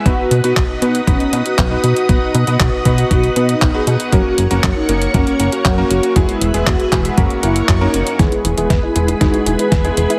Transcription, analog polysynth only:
X:1
M:4/4
L:1/16
Q:1/4=118
K:B
V:1 name="Analog polysynth"
F3 F2 D3 C3 F3 F2- | F D3 F3 F3 D3 G3 | F3 F2 D3 C3 F3 F2- | F E3 F3 F3 E3 D3 |
[GB]3 [GB]2 [EG]3 [DF]3 [GB]3 [GB]2 |]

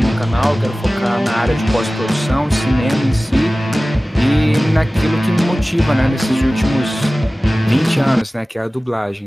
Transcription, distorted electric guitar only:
X:1
M:4/4
L:1/16
Q:1/4=146
K:Glyd
V:1 name="Distorted electric guitar" clef=bass
A,, A,,2 G,,2 A,, A,,2 G,4 A,,2 D, A,, | A,,4 D,2 z2 A,,3 A,, =C, A,,2 z | A,,4 D,2 z2 A,,3 A,, =C, A,,2 z | A,,4 D,2 z2 A,,3 E,2 =C,2 A,, |
A,,4 D,2 z2 A,,3 E,2 =C,2 A,, |]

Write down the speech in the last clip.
no canal, quero focar na área de pós-produção, cinema em si e naquilo que me motiva, né, nesses últimos 20 anos, né, que é a dublagem.